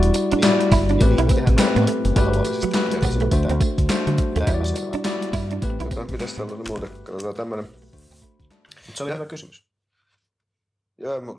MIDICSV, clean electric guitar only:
0, 0, Header, 1, 3, 480
1, 0, Start_track
1, 0, Tempo, 576923
1, 1799, Time_signature, 4, 2, 24, 8
1, 9242, End_track
2, 0, Start_track
2, 0, Title_t, "Clean electric guitar"
2, 0, Program_c, 0, 27
2, 267, Note_on_c, 0, 62, 73
2, 337, Note_off_c, 0, 62, 0
2, 600, Note_on_c, 0, 64, 78
2, 710, Note_off_c, 0, 64, 0
2, 745, Note_on_c, 0, 62, 82
2, 817, Note_off_c, 0, 62, 0
2, 985, Note_on_c, 0, 64, 77
2, 1056, Note_off_c, 0, 64, 0
2, 1083, Note_on_c, 0, 60, 85
2, 1192, Note_off_c, 0, 60, 0
2, 1467, Note_on_c, 0, 59, 72
2, 1537, Note_off_c, 0, 59, 0
2, 1563, Note_on_c, 0, 57, 78
2, 1672, Note_off_c, 0, 57, 0
2, 1806, Note_on_c, 0, 55, 91
2, 1914, Note_off_c, 0, 55, 0
2, 2188, Note_on_c, 0, 54, 78
2, 2258, Note_off_c, 0, 54, 0
2, 2525, Note_on_c, 0, 59, 81
2, 2633, Note_off_c, 0, 59, 0
2, 2669, Note_on_c, 0, 57, 82
2, 2739, Note_off_c, 0, 57, 0
2, 2911, Note_on_c, 0, 60, 67
2, 2980, Note_off_c, 0, 60, 0
2, 3003, Note_on_c, 0, 57, 81
2, 3112, Note_off_c, 0, 57, 0
2, 3390, Note_on_c, 0, 54, 71
2, 3460, Note_off_c, 0, 54, 0
2, 3629, Note_on_c, 0, 57, 86
2, 3699, Note_off_c, 0, 57, 0
2, 3724, Note_on_c, 0, 64, 87
2, 3833, Note_off_c, 0, 64, 0
2, 4109, Note_on_c, 0, 62, 85
2, 4179, Note_off_c, 0, 62, 0
2, 4439, Note_on_c, 0, 64, 77
2, 4549, Note_off_c, 0, 64, 0
2, 4589, Note_on_c, 0, 62, 85
2, 4659, Note_off_c, 0, 62, 0
2, 4828, Note_on_c, 0, 64, 80
2, 4898, Note_off_c, 0, 64, 0
2, 4919, Note_on_c, 0, 60, 86
2, 5029, Note_off_c, 0, 60, 0
2, 5302, Note_on_c, 0, 59, 76
2, 5374, Note_off_c, 0, 59, 0
2, 5398, Note_on_c, 0, 57, 72
2, 5509, Note_off_c, 0, 57, 0
2, 5639, Note_on_c, 0, 55, 90
2, 5750, Note_off_c, 0, 55, 0
2, 6025, Note_on_c, 0, 54, 85
2, 6096, Note_off_c, 0, 54, 0
2, 6359, Note_on_c, 0, 59, 80
2, 6469, Note_off_c, 0, 59, 0
2, 6506, Note_on_c, 0, 57, 85
2, 6577, Note_off_c, 0, 57, 0
2, 6750, Note_on_c, 0, 60, 70
2, 6820, Note_off_c, 0, 60, 0
2, 6841, Note_on_c, 0, 57, 80
2, 6951, Note_off_c, 0, 57, 0
2, 7228, Note_on_c, 0, 54, 68
2, 7298, Note_off_c, 0, 54, 0
2, 7468, Note_on_c, 0, 57, 75
2, 7538, Note_off_c, 0, 57, 0
2, 9242, End_track
3, 0, Start_track
3, 0, Title_t, "Muted clean electric guitar strokes"
3, 120, Note_on_c, 9, 29, 46
3, 204, Note_off_c, 9, 29, 0
3, 359, Note_on_c, 9, 29, 46
3, 442, Note_off_c, 9, 29, 0
3, 842, Note_on_c, 9, 29, 46
3, 925, Note_off_c, 9, 29, 0
3, 1326, Note_on_c, 9, 29, 43
3, 1409, Note_off_c, 9, 29, 0
3, 2044, Note_on_c, 9, 29, 45
3, 2127, Note_off_c, 9, 29, 0
3, 2283, Note_on_c, 9, 29, 48
3, 2366, Note_off_c, 9, 29, 0
3, 2763, Note_on_c, 9, 29, 44
3, 2847, Note_off_c, 9, 29, 0
3, 3485, Note_on_c, 9, 29, 49
3, 3568, Note_off_c, 9, 29, 0
3, 3966, Note_on_c, 9, 29, 47
3, 4049, Note_off_c, 9, 29, 0
3, 4202, Note_on_c, 9, 29, 45
3, 4286, Note_off_c, 9, 29, 0
3, 4682, Note_on_c, 9, 29, 45
3, 4765, Note_off_c, 9, 29, 0
3, 5159, Note_on_c, 9, 29, 43
3, 5242, Note_off_c, 9, 29, 0
3, 5880, Note_on_c, 9, 29, 49
3, 5964, Note_off_c, 9, 29, 0
3, 6123, Note_on_c, 9, 29, 45
3, 6207, Note_off_c, 9, 29, 0
3, 6601, Note_on_c, 9, 29, 45
3, 6684, Note_off_c, 9, 29, 0
3, 7323, Note_on_c, 9, 29, 46
3, 7406, Note_off_c, 9, 29, 0
3, 9242, End_track
0, 0, End_of_file